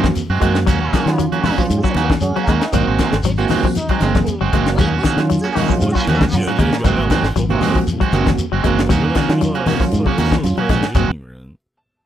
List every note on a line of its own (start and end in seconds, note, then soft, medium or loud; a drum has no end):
0.00 0.21 A#3 medium
0.00 0.21 C4 medium
0.00 0.21 F#4 medium
0.00 kick medium
0.00 closed hi-hat soft
0.04 0.21 D#3 medium
0.04 snare medium
0.04 high conga medium
0.15 closed hi-hat medium
0.15 shekere medium
0.30 0.39 F#2 medium
0.30 0.41 G#3 soft
0.30 0.41 C4 soft
0.30 0.41 F#4 medium
0.40 0.68 F#2 medium
0.40 0.58 D#3 medium
0.40 0.59 G#3 medium
0.40 0.58 G#3 medium
0.40 0.67 A#3 medium
0.40 0.67 C4 medium
0.40 0.58 C4 medium
0.40 0.67 F#4 medium
0.40 0.58 F#4 medium
0.40 kick medium
0.40 closed hi-hat medium
0.40 high conga medium
0.40 shekere soft
0.55 snare medium
0.55 closed hi-hat soft
0.67 0.87 D#2 loud
0.67 0.84 F#3 medium
0.67 0.80 A#3 medium
0.67 0.79 C#4 medium
0.67 0.79 F#4 medium
0.67 muted clean electric guitar stroke medium
0.67 kick medium
0.67 closed hi-hat medium
0.67 low conga medium
0.67 shekere medium
0.80 0.92 A#3 soft
0.80 0.92 C#4 soft
0.80 0.93 F#4 medium
0.93 1.09 D#3 medium
0.93 1.10 F#3 medium
0.93 1.09 A#3 medium
0.93 1.10 C#4 medium
0.93 1.10 F#4 medium
0.93 kick medium
0.93 snare medium
0.93 closed hi-hat medium
0.93 high conga medium
0.93 shekere soft
1.06 1.26 D#3 medium
1.06 1.38 F#3 medium
1.06 1.38 C#4 medium
1.06 1.38 F4 medium
1.06 snare medium
1.06 closed hi-hat soft
1.18 1.36 F#3 medium
1.18 closed hi-hat medium
1.18 shekere medium
1.32 1.43 A#3 soft
1.32 1.44 C#4 soft
1.32 1.45 F#4 medium
1.32 closed hi-hat soft
1.32 high conga medium
1.44 1.61 D#3 medium
1.44 1.61 A#3 medium
1.44 1.61 C#4 medium
1.44 1.61 F#4 medium
1.44 muted clean electric guitar stroke medium
1.44 open hi-hat medium
1.44 high conga medium
1.44 low conga medium
1.44 shekere soft
1.58 1.75 F3 medium
1.58 1.96 F#3 medium
1.58 1.96 C#4 medium
1.58 1.97 F4 medium
1.58 kick medium
1.70 1.80 G#2 medium
1.70 closed hi-hat medium
1.70 shekere medium
1.83 2.01 F#3 medium
1.83 1.95 A#3 soft
1.83 1.96 C#4 soft
1.83 1.96 F#4 medium
1.83 kick medium
1.94 2.15 D#2 medium
1.94 2.12 D#3 medium
1.94 2.12 A#3 medium
1.94 2.13 C#4 medium
1.94 2.13 F#4 medium
1.94 2.20 G#5 medium
1.94 closed hi-hat medium
1.94 high conga medium
1.94 shekere soft
2.10 2.27 D#3 medium
2.10 kick medium
2.10 snare medium
2.10 high conga medium
2.21 2.32 F#2 medium
2.21 2.53 F#3 medium
2.21 2.53 C#4 medium
2.21 2.53 G#4 medium
2.21 2.70 F#5 medium
2.21 closed hi-hat medium
2.21 shekere medium
2.36 2.44 F#3 medium
2.36 2.47 A#3 soft
2.36 2.48 C#4 medium
2.36 2.48 F#4 medium
2.36 muted fingered electric bass stroke soft
2.36 closed hi-hat soft
2.47 2.58 D#2 medium
2.47 2.64 D#3 medium
2.47 2.65 G#3 medium
2.47 2.64 A#3 medium
2.47 2.64 C#4 medium
2.47 2.65 F#4 medium
2.47 kick medium
2.47 closed hi-hat soft
2.47 shekere soft
2.61 snare medium
2.61 closed hi-hat soft
2.73 2.84 G#1 medium
2.73 2.87 D#3 medium
2.73 2.91 F#3 medium
2.73 3.12 A#3 medium
2.73 3.12 C4 medium
2.73 2.86 C4 medium
2.73 3.12 F#4 medium
2.73 2.86 F#4 medium
2.73 muted clean electric guitar stroke medium
2.73 kick medium
2.73 closed hi-hat medium
2.73 low conga medium
2.73 shekere medium
2.87 2.97 G#1 medium
2.87 2.98 G#3 soft
2.87 2.98 C4 soft
2.87 2.99 F#4 medium
2.99 3.15 D#3 medium
2.99 3.16 D#3 medium
2.99 3.15 G#3 medium
2.99 3.15 C4 medium
2.99 3.16 F#4 medium
2.99 kick medium
2.99 snare medium
2.99 closed hi-hat medium
2.99 high conga medium
2.99 shekere soft
3.12 3.22 G#1 medium
3.12 snare medium
3.12 closed hi-hat soft
3.23 3.44 G#1 medium
3.23 3.42 F#3 medium
3.23 snare soft
3.23 closed hi-hat medium
3.23 shekere medium
3.38 3.49 G#3 soft
3.38 3.76 A#3 medium
3.38 3.49 C4 soft
3.38 3.76 C4 medium
3.38 3.49 F#4 medium
3.38 3.76 F#4 medium
3.38 closed hi-hat soft
3.49 3.66 D#3 medium
3.49 3.60 D#3 medium
3.49 3.66 G#3 medium
3.49 3.67 C4 medium
3.49 3.66 F#4 medium
3.49 open hi-hat medium
3.49 high conga medium
3.49 low conga medium
3.49 shekere soft
3.63 3.82 F3 medium
3.63 kick medium
3.75 closed hi-hat medium
3.75 high conga medium
3.75 shekere medium
3.89 4.08 F#3 medium
3.89 4.01 G#3 soft
3.89 4.01 C4 medium
3.89 4.02 F#4 soft
3.89 kick medium
3.89 closed hi-hat soft
4.01 4.21 F#1 medium
4.01 4.18 D#3 medium
4.01 4.18 G#3 medium
4.01 4.33 A#3 medium
4.01 4.18 C4 medium
4.01 4.33 C4 medium
4.01 4.34 G#4 medium
4.01 snare soft
4.01 closed hi-hat medium
4.01 high conga medium
4.01 shekere soft
4.15 4.33 F#3 medium
4.15 kick medium
4.15 snare medium
4.15 closed hi-hat soft
4.15 high conga medium
4.26 closed hi-hat medium
4.26 shekere medium
4.41 4.50 F#1 medium
4.41 4.49 F#3 medium
4.41 4.51 G#3 soft
4.41 4.52 C4 medium
4.41 4.52 F#4 medium
4.53 4.80 F#1 medium
4.53 4.69 D#3 medium
4.53 4.69 G#3 medium
4.53 4.70 G#3 medium
4.53 4.80 A#3 medium
4.53 4.69 C4 medium
4.53 4.80 C4 medium
4.53 4.70 F#4 medium
4.53 4.80 F#4 medium
4.53 kick medium
4.53 closed hi-hat medium
4.53 high conga medium
4.53 shekere soft
4.66 snare medium
4.66 closed hi-hat soft
4.78 4.98 D#2 loud
4.78 4.93 D#3 medium
4.78 4.95 F#3 medium
4.78 4.93 A#3 medium
4.78 4.92 C#4 medium
4.78 4.92 F#4 medium
4.78 kick medium
4.78 closed hi-hat medium
4.78 low conga medium
4.78 shekere medium
4.93 5.04 C#4 soft
4.93 5.04 F#4 medium
5.03 5.21 D#3 medium
5.03 5.20 D#3 medium
5.03 5.21 A#3 medium
5.03 5.21 C#4 medium
5.03 5.21 F#4 medium
5.03 kick medium
5.03 snare medium
5.03 closed hi-hat medium
5.03 high conga medium
5.03 shekere soft
5.17 5.37 D#3 medium
5.17 5.49 F#3 medium
5.17 5.50 C#4 medium
5.17 5.49 F4 medium
5.17 snare medium
5.17 closed hi-hat soft
5.30 5.47 F#3 medium
5.30 closed hi-hat medium
5.30 shekere medium
5.44 5.57 A#3 soft
5.44 5.57 C#4 soft
5.44 5.56 F#4 soft
5.44 closed hi-hat soft
5.55 5.65 D#3 medium
5.55 5.73 D#3 medium
5.55 5.73 A#3 medium
5.55 5.73 C#4 medium
5.55 5.73 F#4 medium
5.55 5.80 D#5 medium
5.55 snare soft
5.55 open hi-hat medium
5.55 high conga medium
5.55 low conga medium
5.55 shekere soft
5.69 5.86 F3 medium
5.69 6.08 F#3 medium
5.69 6.08 C#4 medium
5.69 6.08 F4 medium
5.69 kick medium
5.81 5.92 G#2 medium
5.81 6.30 F5 medium
5.81 closed hi-hat medium
5.81 shekere medium
5.95 6.12 F#3 medium
5.95 6.07 A#3 soft
5.95 6.08 C#4 soft
5.95 6.08 F#4 medium
5.95 kick medium
6.07 6.27 D#2 medium
6.07 6.24 D#3 medium
6.07 6.24 C#4 medium
6.07 6.24 F#4 medium
6.07 muted clean electric guitar stroke medium
6.07 closed hi-hat soft
6.07 high conga medium
6.07 shekere soft
6.21 6.38 D#3 medium
6.21 kick medium
6.21 snare medium
6.21 high conga medium
6.33 6.43 F#2 medium
6.33 6.64 F#3 medium
6.33 6.64 C#4 medium
6.33 6.65 F4 medium
6.33 6.57 F#5 medium
6.33 closed hi-hat medium
6.33 shekere medium
6.47 6.55 F#3 medium
6.47 6.59 A#3 soft
6.47 6.60 C#4 soft
6.47 6.59 F#4 medium
6.47 muted fingered electric bass stroke soft
6.47 closed hi-hat soft
6.59 6.69 D#2 medium
6.59 6.76 G#3 medium
6.59 6.75 A#3 medium
6.59 6.76 C#4 medium
6.59 6.83 A#5 medium
6.59 muted clean electric guitar stroke medium
6.59 kick medium
6.59 closed hi-hat soft
6.59 high conga medium
6.59 shekere soft
6.72 snare medium
6.72 closed hi-hat soft
6.84 6.95 G#1 medium
6.84 6.99 D#3 medium
6.84 7.02 F#3 medium
6.84 6.98 G#3 medium
6.84 7.23 A#3 medium
6.84 7.23 C4 medium
6.84 6.99 C4 medium
6.84 7.24 F#4 medium
6.84 6.97 F#4 medium
6.84 kick medium
6.84 closed hi-hat medium
6.84 low conga medium
6.84 shekere medium
6.98 7.07 G#1 medium
6.98 7.10 G#3 soft
6.98 7.10 F#4 medium
7.10 7.26 D#3 medium
7.10 7.28 D#3 medium
7.10 7.27 G#3 medium
7.10 7.27 C4 medium
7.10 7.27 F#4 medium
7.10 kick medium
7.10 snare medium
7.10 closed hi-hat soft
7.10 high conga medium
7.10 shekere soft
7.23 7.32 G#1 medium
7.23 snare medium
7.23 closed hi-hat soft
7.36 7.55 G#1 medium
7.36 7.53 F#3 medium
7.36 closed hi-hat medium
7.36 shekere medium
7.49 7.61 G#3 soft
7.49 7.87 A#3 medium
7.49 7.87 C4 medium
7.49 7.62 C4 soft
7.49 7.87 F#4 medium
7.49 7.62 F#4 medium
7.49 closed hi-hat soft
7.49 high conga medium
7.61 7.78 D#3 medium
7.61 7.78 G#3 medium
7.61 7.78 C4 medium
7.61 7.78 F#4 medium
7.61 muted clean electric guitar stroke medium
7.61 snare soft
7.61 open hi-hat medium
7.61 high conga medium
7.61 low conga medium
7.61 shekere soft
7.74 7.93 F3 medium
7.74 kick medium
7.74 low conga medium
7.87 closed hi-hat medium
7.87 high conga medium
7.87 shekere medium
8.00 8.17 F#3 medium
8.00 8.13 G#3 soft
8.00 8.13 C4 soft
8.00 8.13 F#4 medium
8.00 kick medium
8.00 closed hi-hat soft
8.12 8.32 F#1 medium
8.12 8.29 D#3 medium
8.12 8.30 G#3 medium
8.12 8.44 A#3 medium
8.12 8.44 C4 medium
8.12 8.30 C4 medium
8.12 8.44 F#4 medium
8.12 8.30 F#4 medium
8.12 closed hi-hat medium
8.12 high conga medium
8.12 shekere soft
8.25 8.44 D#3 medium
8.25 kick medium
8.25 snare medium
8.25 closed hi-hat soft
8.25 high conga medium
8.38 closed hi-hat medium
8.38 shekere medium
8.52 8.61 F#1 medium
8.52 8.60 F#3 medium
8.52 8.63 G#3 soft
8.52 8.64 C4 medium
8.52 8.64 F#4 medium
8.64 8.91 F#1 medium
8.64 8.80 D#3 medium
8.64 8.81 G#3 medium
8.64 8.80 G#3 medium
8.64 8.91 A#3 medium
8.64 8.81 C4 medium
8.64 8.91 C4 medium
8.64 8.90 F#4 medium
8.64 8.81 F#4 medium
8.64 kick medium
8.64 closed hi-hat medium
8.64 high conga medium
8.64 shekere soft
8.79 snare medium
8.79 closed hi-hat soft
8.89 9.09 D#2 medium
8.89 9.04 D#3 medium
8.89 9.06 F#3 medium
8.89 9.04 A#3 medium
8.89 9.03 C#4 medium
8.89 9.03 F#4 medium
8.89 kick medium
8.89 closed hi-hat medium
8.89 low conga medium
8.89 shekere medium
9.04 9.15 A#3 soft
9.04 9.15 C#4 soft
9.04 9.16 F#4 medium
9.15 9.33 D#3 medium
9.15 9.32 D#3 medium
9.15 9.32 A#3 medium
9.15 9.32 C#4 medium
9.15 9.32 F#4 medium
9.15 kick medium
9.15 snare medium
9.15 closed hi-hat medium
9.15 high conga medium
9.15 shekere soft
9.29 9.48 D#3 medium
9.29 9.60 F#3 medium
9.29 9.60 C#4 medium
9.29 9.60 F4 medium
9.29 snare medium
9.29 closed hi-hat soft
9.41 9.58 F#3 medium
9.41 closed hi-hat medium
9.41 shekere medium
9.55 9.66 A#3 soft
9.55 9.67 C#4 soft
9.55 9.67 F#4 soft
9.55 closed hi-hat soft
9.66 9.83 D#3 medium
9.66 9.76 D#3 medium
9.66 9.83 A#3 medium
9.66 9.83 C#4 medium
9.66 9.84 F#4 medium
9.66 open hi-hat medium
9.66 high conga medium
9.66 low conga medium
9.66 shekere soft
9.80 9.98 F3 medium
9.80 10.18 F#3 medium
9.80 10.18 C#4 medium
9.80 10.18 F4 medium
9.80 kick medium
9.80 snare soft
9.92 10.03 G#2 medium
9.92 closed hi-hat medium
9.92 shekere medium
10.06 10.23 F#3 medium
10.06 10.18 A#3 soft
10.06 10.18 C#4 medium
10.06 10.18 F#4 medium
10.06 kick medium
10.18 10.38 D#2 loud
10.18 10.35 D#3 medium
10.18 10.35 A#3 medium
10.18 10.35 C#4 medium
10.18 10.35 F#4 medium
10.18 closed hi-hat medium
10.18 high conga medium
10.18 shekere soft
10.31 10.49 D#3 medium
10.31 kick medium
10.31 snare medium
10.31 high conga medium
10.43 10.54 F#2 medium
10.43 10.75 F#3 medium
10.43 10.75 C#4 medium
10.43 10.75 F4 medium
10.43 closed hi-hat medium
10.43 shekere medium
10.57 10.66 F#3 medium
10.57 10.70 A#3 soft
10.57 10.69 C#4 soft
10.57 10.69 F#4 medium
10.57 muted fingered electric bass stroke soft
10.57 closed hi-hat soft
10.69 10.80 A#1 medium
10.69 10.86 D#3 medium
10.69 10.87 G#3 medium
10.69 10.86 C#4 medium
10.69 10.86 F#4 medium
10.69 kick medium
10.69 snare soft
10.69 closed hi-hat medium
10.69 shekere soft
10.82 snare medium
10.82 closed hi-hat soft
10.95 11.05 G#1 medium
10.95 11.09 D#3 medium
10.95 11.12 F#3 medium
10.95 11.09 G#3 medium
10.95 11.12 A#3 medium
10.95 11.09 C4 medium
10.95 11.12 C4 medium
10.95 11.09 F#4 medium
10.95 11.12 F#4 medium
10.95 kick medium
10.95 closed hi-hat medium
10.95 low conga medium
10.95 shekere medium
11.08 11.12 G#1 medium